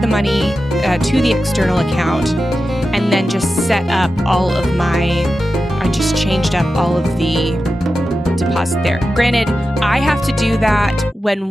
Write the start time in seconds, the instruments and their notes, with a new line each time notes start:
Already playing: fingered electric bass C#2
0.10 grand piano F3 F4 F5, cowbell, high conga, low agogo, claves, maracas
0.26 tenor saxophone A#4, high conga, maracas
0.40 grand piano G#3 G#4 G#5, tenor saxophone C#5, cowbell, high conga, low timbale, low agogo, maracas
0.56 fingered electric bass C#2, tenor saxophone B4, cowbell, maracas
0.71 grand piano F3 F4 F5, tenor saxophone C5, cowbell, high conga, low agogo, claves, maracas
0.86 fingered electric bass A#1, grand piano G#3 G#4 G#5, tenor saxophone D#4, cowbell, high conga, maracas
1.01 fingered electric bass G#1, grand piano C#4 C#5 C#6, tenor saxophone G#4, cowbell, high conga, low timbale, low agogo, maracas
1.16 grand piano D#3 D#4 D#5, tenor saxophone C#5, high conga, maracas
1.31 tenor saxophone C5, cowbell, low agogo, claves, maracas
1.42 tenor saxophone C#5
1.46 grand piano G#3 G#4 G#5, high conga, maracas
1.53 tenor saxophone C5
1.61 tenor saxophone A#4, cowbell, high conga, low timbale, low agogo, maracas
1.76 fingered electric bass D#2, grand piano D#4 D#5 D#6, tenor saxophone G#4, cowbell, high conga, low conga, low agogo, claves, maracas
1.91 grand piano G#3 G#4 G#5, tenor saxophone G4, cowbell, high conga, low conga, maracas
2.06 grand piano D#3 D#4 D#5, tenor saxophone F4, maracas
2.22 fingered electric bass A#1, tenor saxophone D#4, cowbell, high conga, low timbale, low agogo, claves, maracas
2.37 grand piano F3 F4 F5, tenor saxophone C4, high conga, maracas
2.52 grand piano C#3 C#4 C#5, tenor saxophone C#4, cowbell, high conga, low agogo, claves, maracas
2.67 tenor saxophone C4, high conga, maracas
2.82 grand piano F3 F4 F5, tenor saxophone D#4, cowbell, high conga, low timbale, low agogo, maracas
2.96 fingered electric bass A#2, tenor saxophone E4, cowbell, high conga, maracas
3.12 grand piano C#3 C#4 C#5, tenor saxophone F4, cowbell, high bongo, high conga, high timbale, low agogo, claves, maracas
3.27 grand piano F3 F4 F5, tenor saxophone G4, cowbell, low bongo, high conga, maracas
3.42 fingered electric bass F2, grand piano A#3 A#4 A#5, tenor saxophone G#4, cowbell, low bongo, high conga, low timbale, low agogo, maracas
3.57 grand piano F3 F4 F5, tenor saxophone A#4, low bongo, high conga, low timbale, maracas
3.71 tenor saxophone G#4, cowbell, high conga, low agogo, claves, maracas
3.88 grand piano G#3 G#4 G#5, tenor saxophone F4, high conga, maracas
4.02 cowbell, high conga, low timbale, low agogo, maracas
4.17 fingered electric bass C2, grand piano F4 F5 F6, cowbell, high conga, low conga, low agogo, claves, maracas
4.33 grand piano G#3 G#4 G#5, cowbell, high conga, low conga, maracas
4.48 grand piano F3 F4 F5, tenor saxophone C5, high conga, maracas
4.63 fingered electric bass C#2, tenor saxophone A#4, cowbell, high conga, low timbale, low agogo, claves, maracas
4.78 grand piano G#3 G#4 G#5, tenor saxophone G4, maracas
4.93 grand piano F3 F4 F5, tenor saxophone G#4, cowbell, high conga, low agogo, claves, maracas
5.09 tenor saxophone C5, high conga, maracas
5.24 grand piano G#3 G#4 G#5, tenor saxophone C#5, cowbell, high conga, low timbale, low agogo, maracas
5.38 fingered electric bass G#1, tenor saxophone A#4, cowbell, maracas
5.54 grand piano F3 F4 F5, tenor saxophone G#4, cowbell, high conga, low agogo, claves, maracas
5.69 fingered electric bass G1, grand piano G#3 G#4 G#5, tenor saxophone G4, cowbell, high conga, maracas
5.84 fingered electric bass G#1, grand piano C#4 C#5 C#6, tenor saxophone F4, cowbell, high conga, low timbale, low agogo, maracas
5.99 grand piano D#3 D#4 D#5, tenor saxophone E4, maracas
6.14 tenor saxophone D#4, cowbell, high conga, low agogo, claves, maracas
6.30 grand piano G#3 G#4 G#5, tenor saxophone C4, high conga, maracas
6.44 tenor saxophone G#3, cowbell, high conga, low timbale, low agogo, maracas
6.59 fingered electric bass D#2, tenor saxophone A#3, grand piano D#4 D#5 D#6, cowbell, high conga, low conga, low agogo, claves, maracas
6.75 grand piano G#3 G#4 G#5, tenor saxophone C4, cowbell, high conga, low conga, maracas
6.90 grand piano D#3 D#4 D#5, maracas
7.04 fingered electric bass A#1, cowbell, high conga, low timbale, low agogo, claves, maracas
7.20 grand piano F3 F4 F5, high conga, maracas
7.35 grand piano C#3 A#3 A#4, cowbell, high conga, low agogo, claves, maracas
7.51 high conga, maracas
7.65 grand piano F3 F4 F5, cowbell, high conga, high timbale, low agogo, maracas
7.81 fingered electric bass F2, cowbell, high conga, maracas
7.86 high timbale
7.95 grand piano C#3 C#4 C#5, cowbell, high conga, high timbale, low agogo, claves, maracas
8.07 low timbale
8.11 fingered electric bass D#2, grand piano F3 F4 F5, cowbell, high conga, maracas
8.25 fingered electric bass F2, grand piano A#3 A#4 A#5, trumpet section C#4 A#4, cowbell, high conga, low timbale, low agogo, maracas
8.41 grand piano F3 F4 F5, trumpet section F4 C5, high conga, maracas
8.46 low timbale
8.56 cowbell, high conga, low agogo, claves, maracas
8.71 grand piano F3 F4 F5, trumpet section G4 D#5, high conga, maracas
8.86 cowbell, high conga, low timbale, low agogo, maracas
9.01 fingered electric bass C2, grand piano G#3 G#4 G#5, cowbell, high conga, low conga, low agogo, claves, maracas
9.16 trumpet section G#4 F5, cowbell, high conga, low conga, maracas
9.31 grand piano F4 F5 F6, trumpet section G#4 F5, maracas
9.46 fingered electric bass C#2, grand piano C4 C5 C6, cowbell, high conga, low timbale, low agogo, claves, maracas
9.62 high conga, maracas
9.76 grand piano F3 F4 F5, trumpet section F4 C#5, cowbell, low agogo, claves, maracas
9.92 trumpet section F4 C#5, high conga, maracas
10.07 grand piano C#4 C#5 C#6, cowbell, high conga, low timbale, low agogo, maracas
10.22 fingered electric bass G#1, cowbell, high conga, maracas
10.37 grand piano F4 F5 F6, cowbell, high conga, low agogo, claves, maracas
10.52 grand piano C#4 C#5 C#6, cowbell, high conga, maracas
10.67 fingered electric bass G#1, trumpet section C#4 A#4, cowbell, high conga, low timbale, low agogo, maracas
10.83 grand piano C4 C5 C6, trumpet section D#4 C5, high conga, maracas
10.98 cowbell, low agogo, claves, maracas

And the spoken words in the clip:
the money uh, to the external account, and then just set up all of my, I just changed up all of the deposit there. Granted, I have to do that when